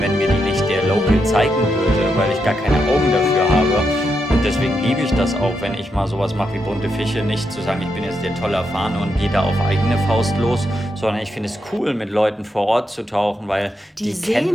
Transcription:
0.00 0.11 G1 medium
0.00 0.11 G2 medium
0.00 0.10 F3 soft
0.00 0.55 G4 medium
0.00 1.06 D5 medium
0.00 1.05 G5 medium
0.28 0.37 G1 medium
0.28 0.36 G2 medium
0.28 0.54 A#3 medium
0.28 taiko medium
0.54 0.64 G1 medium
0.54 0.64 G2 medium
0.54 0.62 G3 medium
0.54 0.74 A4 medium
0.73 0.91 A#4 loud
0.80 0.91 G1 soft
0.80 0.90 G2 medium
0.80 0.88 F3 medium
0.93 1.09 A#4 medium
1.08 1.16 A1 medium
1.08 1.16 A2 medium
1.08 1.33 A3 medium
1.08 1.63 A4 loud
1.08 2.69 C5 medium
1.08 2.69 E5 medium
1.08 taiko loud
1.35 1.43 A1 medium
1.35 1.43 A2 medium
1.35 1.43 E3 medium
1.62 1.70 A1 medium
1.62 1.70 A2 medium
1.62 1.70 C3 medium
1.62 2.16 E4 loud
1.88 1.97 A1 medium
1.88 1.96 A2 medium
1.88 2.14 A3 medium
1.88 taiko medium
2.15 2.24 A1 medium
2.15 2.23 A2 medium
2.15 2.23 E3 medium
2.15 2.34 G4 loud
2.36 2.52 F4 medium
2.42 2.50 A1 medium
2.42 2.51 A2 medium
2.42 2.51 C3 medium
2.54 2.70 E4 medium
2.68 2.77 D2 medium
2.68 2.77 D3 medium
2.68 2.94 A3 medium
2.68 3.75 F#4 loud
2.68 5.70 D5 medium
2.68 4.28 F#5 medium
2.68 taiko medium
2.96 3.04 D2 medium
2.96 3.05 D3 medium
2.96 3.04 F#3 medium
3.22 3.30 D2 medium
3.22 3.32 D3 medium
3.50 3.58 D2 medium
3.50 3.58 D3 medium
3.50 3.75 A3 medium
3.50 taiko medium
3.77 3.85 D2 medium
3.77 3.85 D3 soft
3.77 3.86 F#3 medium
3.77 4.31 D4 medium
4.04 4.12 D2 soft
4.04 4.12 D3 soft
4.04 4.12 D3 medium
4.30 4.39 A#1 medium
4.30 4.38 A#2 medium
4.30 4.57 A#3 medium
4.30 5.38 C4 medium
4.30 5.72 F5 medium
4.30 taiko medium
4.57 4.66 A#1 soft
4.57 4.65 A#2 soft
4.57 4.68 F3 soft
4.57 taiko mid soft
4.85 4.94 A#1 soft
4.85 4.93 A#2 soft
4.85 4.94 D3 soft
5.12 5.22 A#1 medium
5.12 5.20 A#2 medium
5.12 5.39 A#3 medium
5.12 taiko medium
5.40 5.49 A#1 soft
5.40 5.48 A#2 soft
5.40 5.49 F3 soft
5.67 5.75 A#1 soft
5.67 5.76 A#2 soft
5.67 5.77 D3 soft
5.94 7.52 A1 soft
5.94 6.71 A2 soft
5.94 7.52 A2 soft
5.94 7.52 E3 soft
5.94 9.11 C4 soft
5.94 9.12 C4 soft
5.94 9.11 A4 soft
5.94 7.52 E5 soft
5.94 taiko soft
7.56 9.13 F1 soft
7.56 9.13 F2 soft
7.56 9.13 A3 soft
7.56 9.12 F5 soft
9.15 10.73 G1 medium
9.15 10.73 G2 medium
9.15 10.73 A#3 medium
9.15 10.74 A#3 medium
9.15 10.77 D4 medium
9.15 10.77 G4 medium
9.15 10.73 D5 medium
9.15 taiko medium
10.76 reverse cymbal soft

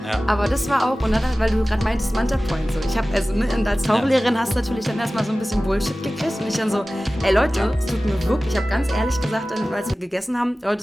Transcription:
0.00 0.11 A3 medium
0.00 0.12 B3 medium
0.00 0.10 E4 medium
0.00 0.46 E4 medium
0.00 0.12 F#4 medium
0.00 1.83 B4 medium
0.11 0.43 B1 medium
0.11 0.33 A3 medium
0.11 0.34 B3 medium
0.11 0.35 E4 medium
0.11 closed hi-hat medium
0.11 tabla na medium
0.11 tabla ge medium
0.16 0.35 F#4 medium
0.33 tabla na soft
0.46 0.63 F#1 medium
0.46 0.79 E4 loud
0.46 kick loud
0.46 closed hi-hat medium
0.46 tabla na soft
0.46 tabla ge medium
0.66 snare soft
0.66 tabla na soft
0.80 1.12 E4 medium
0.80 closed hi-hat medium
0.80 tabla na medium
0.99 1.79 B1 medium
0.99 snare soft
0.99 tabla na soft
1.14 snare loud
1.14 open hi-hat medium
1.14 tabla na soft
1.33 closed hi-hat soft
1.48 closed hi-hat medium
1.48 tabla na medium
1.66 closed hi-hat soft
1.66 tabla na soft
1.66 tabla ge medium
1.77 2.79 E1 loud
1.77 2.77 G3 medium
1.77 2.78 B3 medium
1.77 2.12 E4 medium
1.77 kick loud
1.77 closed hi-hat medium
1.77 tabla na medium
1.84 2.80 E4 medium
2.00 tabla na soft
2.15 2.46 F#4 medium
2.15 closed hi-hat medium
2.15 tabla na medium
2.34 kick medium
2.34 tabla na soft
2.48 3.47 B4 medium
2.48 snare loud
2.48 closed hi-hat medium
2.48 tabla na medium
2.68 snare soft
2.68 tabla na soft
2.81 3.65 E1 medium
2.81 3.03 G3 medium
2.81 3.04 B3 medium
2.81 3.05 E4 medium
2.81 closed hi-hat medium
2.81 tabla na medium
2.86 3.05 G4 medium
3.01 snare soft
3.01 tabla na soft
3.16 closed hi-hat medium
3.16 tabla na soft
3.36 tabla na soft
3.49 3.82 E4 medium
3.49 closed hi-hat medium
3.49 tabla na medium
3.69 3.82 E1 medium
3.69 tabla na soft
3.83 snare loud
3.83 closed hi-hat medium
3.83 tabla na soft
4.03 tabla ge medium
4.18 4.50 B4 medium
4.18 closed hi-hat medium
4.18 tabla na medium
4.36 tabla na soft
4.47 5.47 G3 medium
4.47 5.48 B3 medium
4.47 kick loud
4.51 5.50 E4 medium
4.51 closed hi-hat medium
4.51 tabla na soft
4.57 5.51 G4 medium
4.70 tabla na soft
4.85 snare loud
4.85 closed hi-hat medium
4.85 tabla na medium
5.03 snare soft
5.03 tabla na soft
5.18 5.83 B4 medium
5.18 snare loud
5.18 closed hi-hat medium
5.18 tabla na medium
5.38 tabla na soft
5.50 5.82 E1 medium
5.50 5.73 G3 medium
5.50 5.73 B3 medium
5.50 5.74 E4 medium
5.50 closed hi-hat medium
5.50 tabla na medium
5.50 tabla ge medium
5.55 5.75 G4 medium
5.71 tabla na soft
5.86 6.18 E4 loud
5.86 snare loud
5.86 closed hi-hat medium
5.86 tabla na soft
5.86 tabla ge medium
6.05 snare soft
6.05 tabla na soft
6.18 6.67 G3 medium
6.18 6.68 B3 medium
6.18 6.68 E4 medium
6.18 6.52 E5 medium
6.18 snare loud
6.18 closed hi-hat medium
6.18 tabla na medium
6.23 6.69 A4 medium
6.39 snare soft
6.39 tabla na soft
6.53 snare loud
6.53 closed hi-hat medium
6.53 tabla na soft
6.70 7.16 G3 medium
6.70 7.17 B3 medium
6.70 7.18 E4 medium
6.70 tabla na soft
6.75 7.18 G4 loud
6.87 closed hi-hat medium
6.87 tabla na medium
7.05 7.19 B1 loud
7.05 snare loud
7.05 closed hi-hat medium
7.05 tabla na soft
7.05 tabla ge medium
7.16 8.16 A3 medium
7.16 8.18 B3 medium
7.20 8.19 B1 loud
7.20 7.52 E4 loud
7.20 8.19 E4 medium
7.20 7.32 B4 medium
7.20 kick loud
7.20 closed hi-hat medium
7.26 8.21 F#4 medium
7.54 7.85 F#4 medium
7.54 8.63 D#5 loud
7.54 closed hi-hat medium
7.73 kick loud
7.87 8.86 B4 medium
7.87 snare loud
7.87 closed hi-hat medium
8.08 snare medium
8.20 9.05 B1 medium
8.20 8.42 A3 medium
8.20 8.43 B3 medium
8.20 8.44 E4 medium
8.20 closed hi-hat medium
8.25 8.45 F#4 loud
8.41 snare soft
8.55 9.94 E5 loud
8.55 closed hi-hat medium
8.89 9.21 E4 medium
8.89 9.94 B4 medium
8.89 closed hi-hat medium
9.09 9.21 B1 medium
9.22 snare loud
9.22 closed hi-hat medium
9.56 9.89 B4 medium
9.56 closed hi-hat medium
9.86 9.94 A3 medium
9.86 9.94 B3 medium
9.86 closed hi-hat medium
9.90 kick loud

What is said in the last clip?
Ja. Aber das war auch, und dann, weil du gerade meintest, Manta Point so. Ich habe, also, ne, und als Tauchlehrerin ja. hast du natürlich dann erstmal so ein bisschen Bullshit gekriegt und ich dann so, ey Leute, ja. es tut mir wirklich, ich habe ganz ehrlich gesagt, dann, als wir gegessen haben, Leute,